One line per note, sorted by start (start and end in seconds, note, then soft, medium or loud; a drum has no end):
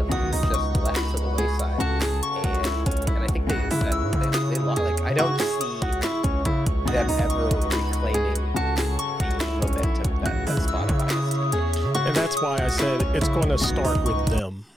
0.00 0.11 C#2 loud
0.09 0.32 C#2 loud
0.09 0.42 F#2 loud
0.09 0.42 B2 loud
0.09 1.76 C#3 medium
0.09 0.42 D#3 loud
0.09 1.77 B3 medium
0.09 1.78 D#4 medium
0.09 0.29 F#4 loud
0.09 1.79 B4 medium
0.09 1.79 D#5 medium
0.09 3.46 F#5 medium
0.09 3.46 C#6 medium
0.09 0.51 D#6 loud
0.09 kick loud
0.09 closed hi-hat medium
0.14 1.79 F#4 medium
0.32 0.43 C#2 loud
0.32 1.34 D#4 medium
0.32 open hi-hat medium
0.43 0.74 C#2 loud
0.43 kick loud
0.54 0.93 C#6 medium
0.54 closed hi-hat medium
0.75 1.77 C#2 loud
0.75 kick loud
0.75 closed hi-hat medium
0.85 closed hi-hat medium
0.96 1.77 B5 medium
0.96 snare loud
0.96 clap loud
0.96 closed hi-hat medium
1.17 closed hi-hat medium
1.38 1.56 G#4 medium
1.38 closed hi-hat medium
1.59 closed hi-hat medium
1.78 2.21 C#2 loud
1.78 3.45 C#3 medium
1.78 3.46 C#4 medium
1.78 1.98 F#4 loud
1.78 3.47 F#4 medium
1.78 3.48 A4 medium
1.78 3.48 C#5 medium
1.78 2.20 A5 loud
1.78 closed hi-hat medium
1.83 3.48 A4 medium
2.01 2.19 G#4 medium
2.01 snare loud
2.01 clap medium
2.01 open hi-hat medium
2.23 3.03 C#6 loud
2.23 closed hi-hat medium
2.44 2.84 C#2 loud
2.44 2.62 F#4 medium
2.44 kick loud
2.44 closed hi-hat medium
2.54 closed hi-hat soft
2.64 2.82 E4 loud
2.64 snare loud
2.64 clap medium
2.64 closed hi-hat medium
2.86 3.06 C#2 loud
2.86 3.04 C#4 medium
2.86 kick loud
2.86 closed hi-hat medium
2.91 closed hi-hat medium
2.97 closed hi-hat medium
3.02 closed hi-hat soft
3.07 3.28 B1 loud
3.07 3.25 E4 medium
3.07 kick loud
3.07 closed hi-hat medium
3.28 3.49 C#2 loud
3.28 kick medium
3.28 closed hi-hat medium
3.47 3.70 C#2 loud
3.47 3.80 G#2 loud
3.47 6.82 C#3 medium
3.47 3.80 C#3 loud
3.47 3.80 E3 loud
3.47 6.83 C#4 medium
3.47 6.84 E4 medium
3.47 3.67 F#4 loud
3.47 6.84 G#4 medium
3.47 6.84 C#5 medium
3.47 6.84 E5 medium
3.47 6.84 C#6 medium
3.47 3.89 F#6 loud
3.47 kick loud
3.47 closed hi-hat medium
3.52 6.85 G#4 medium
3.71 3.81 C#3 loud
3.71 4.72 E4 medium
3.71 open hi-hat medium
3.81 4.04 C#2 loud
3.81 kick medium
3.92 4.32 E6 medium
3.92 closed hi-hat medium
4.02 4.12 G#2 loud
4.13 4.78 C#3 loud
4.13 kick loud
4.13 closed hi-hat medium
4.23 closed hi-hat medium
4.34 5.15 D#6 medium
4.34 snare loud
4.34 clap loud
4.34 closed hi-hat medium
4.55 closed hi-hat medium
4.76 5.09 E2 loud
4.76 4.94 G#4 medium
4.76 closed hi-hat medium
4.97 closed hi-hat medium
5.08 5.38 C#3 loud
5.19 5.36 F#4 loud
5.19 5.58 C#6 loud
5.19 closed hi-hat medium
5.39 5.57 G#4 medium
5.39 snare loud
5.39 clap medium
5.39 open hi-hat medium
5.61 6.00 D#6 medium
5.61 closed hi-hat medium
5.82 6.02 C#2 loud
5.82 6.00 F#4 medium
5.82 kick loud
5.82 closed hi-hat medium
5.92 closed hi-hat medium
6.03 6.21 E4 medium
6.03 6.84 C#6 medium
6.03 snare loud
6.03 clap loud
6.03 closed hi-hat medium
6.23 6.45 C#2 loud
6.23 6.41 C#4 medium
6.23 kick loud
6.23 closed hi-hat medium
6.45 6.66 C#3 loud
6.45 6.63 E4 medium
6.45 kick loud
6.45 closed hi-hat medium
6.66 6.87 C#2 loud
6.66 kick medium
6.66 closed hi-hat medium
6.85 7.08 C#2 loud
6.85 7.18 F#2 loud
6.85 7.18 B2 loud
6.85 8.52 C#3 medium
6.85 7.18 D#3 loud
6.85 8.53 B3 medium
6.85 8.54 D#4 medium
6.85 7.05 F#4 loud
6.85 8.55 B4 medium
6.85 8.55 D#5 medium
6.85 10.22 F#5 medium
6.85 14.39 C#6 loud
6.85 7.27 D#6 loud
6.85 kick loud
6.85 closed hi-hat medium
6.90 8.55 F#4 medium
7.08 7.19 C#2 loud
7.08 8.10 D#4 medium
7.08 open hi-hat medium
7.19 7.50 C#2 loud
7.19 kick medium
7.30 7.70 C#6 medium
7.30 closed hi-hat medium
7.51 8.53 C#2 loud
7.51 kick loud
7.51 closed hi-hat medium
7.62 closed hi-hat medium
7.72 8.53 B5 medium
7.72 snare loud
7.72 clap medium
7.72 closed hi-hat medium
7.93 closed hi-hat medium
8.14 8.32 G#4 medium
8.14 closed hi-hat medium
8.35 closed hi-hat medium
8.54 8.97 C#2 loud
8.54 10.21 C#3 medium
8.54 10.22 C#4 medium
8.54 8.74 F#4 loud
8.54 10.23 F#4 medium
8.54 10.24 A4 medium
8.54 13.60 C#5 medium
8.54 8.96 A5 loud
8.54 closed hi-hat medium
8.59 10.24 A4 medium
8.77 8.95 G#4 medium
8.77 snare loud
8.77 clap medium
8.77 open hi-hat medium
8.99 9.79 C#6 loud
8.99 closed hi-hat medium
9.20 9.61 C#2 loud
9.20 9.38 F#4 medium
9.20 kick loud
9.20 closed hi-hat medium
9.31 closed hi-hat soft
9.40 9.58 E4 loud
9.40 snare loud
9.40 clap medium
9.40 closed hi-hat medium
9.62 9.83 C#2 loud
9.62 9.80 C#4 medium
9.62 kick loud
9.62 closed hi-hat medium
9.68 closed hi-hat medium
9.73 closed hi-hat medium
9.78 closed hi-hat soft
9.83 10.04 B1 loud
9.83 10.01 E4 medium
9.83 kick loud
9.83 closed hi-hat medium
10.04 10.25 C#2 loud
10.04 kick loud
10.04 closed hi-hat medium
10.23 10.46 C#2 loud
10.23 10.56 G#2 loud
10.23 13.58 C#3 medium
10.23 10.56 C#3 loud
10.23 10.56 E3 loud
10.23 13.59 C#4 medium
10.23 13.60 E4 medium
10.23 10.43 F#4 loud
10.23 13.60 G#4 medium
10.23 13.60 E5 medium
10.23 10.65 F#6 loud
10.23 kick loud
10.23 closed hi-hat medium
10.28 13.61 G#4 medium
10.47 10.57 C#3 loud
10.47 11.48 E4 medium
10.47 open hi-hat medium
10.57 10.80 C#2 loud
10.57 kick loud
10.68 11.08 E6 medium
10.68 closed hi-hat medium
10.78 10.88 G#2 loud
10.89 11.54 C#3 loud
10.89 kick loud
10.89 closed hi-hat medium
11.00 closed hi-hat medium
11.10 11.91 D#6 loud
11.10 snare loud
11.10 clap loud
11.10 closed hi-hat medium
11.31 closed hi-hat medium
11.52 11.86 E2 loud
11.52 11.70 G#4 medium
11.52 closed hi-hat medium
11.73 closed hi-hat medium
11.84 12.14 C#3 loud
11.95 12.12 F#4 loud
11.95 12.34 C#6 loud
11.95 closed hi-hat medium
12.15 12.33 G#4 medium
12.15 snare loud
12.15 clap medium
12.15 open hi-hat medium
12.37 12.76 D#6 medium
12.37 closed hi-hat medium
12.58 12.78 C#2 loud
12.58 12.76 F#4 medium
12.58 kick loud
12.58 closed hi-hat medium
12.69 closed hi-hat medium
12.79 12.97 E4 medium
12.79 13.60 C#6 medium
12.79 snare loud
12.79 clap loud
12.79 closed hi-hat medium
12.99 13.21 C#2 loud
12.99 13.17 C#4 medium
12.99 kick loud
12.99 closed hi-hat medium
13.21 13.42 C#3 loud
13.21 13.39 E4 medium
13.21 kick loud
13.21 closed hi-hat medium
13.42 13.63 C#2 loud
13.42 kick medium
13.42 closed hi-hat medium
13.61 13.84 C#2 loud
13.61 13.94 F#2 loud
13.61 13.94 B2 loud
13.61 14.39 C#3 medium
13.61 13.94 D#3 loud
13.61 14.39 B3 medium
13.61 14.39 D#4 medium
13.61 13.81 F#4 loud
13.61 14.39 B4 medium
13.61 14.39 D#5 medium
13.61 14.39 F#5 medium
13.61 14.03 D#6 loud
13.61 kick loud
13.61 closed hi-hat medium
13.66 14.39 F#4 medium
13.84 13.95 C#2 loud
13.84 14.39 D#4 medium
13.84 open hi-hat medium
13.95 14.26 C#2 loud
13.95 kick loud
14.06 14.39 C#6 medium
14.06 closed hi-hat medium
14.27 14.39 C#2 loud
14.27 kick loud
14.27 closed hi-hat medium